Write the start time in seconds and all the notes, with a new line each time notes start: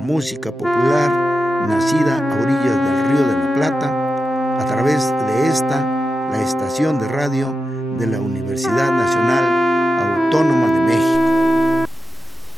0.07 C3
0.64 F4
1.67 E4
2.20 C#4
3.73 C4
8.64 G4
8.69 F4
10.16 E4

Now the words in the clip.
música popular nacida a orillas del Río de la Plata a través de esta, la estación de radio de la Universidad Nacional Autónoma de México.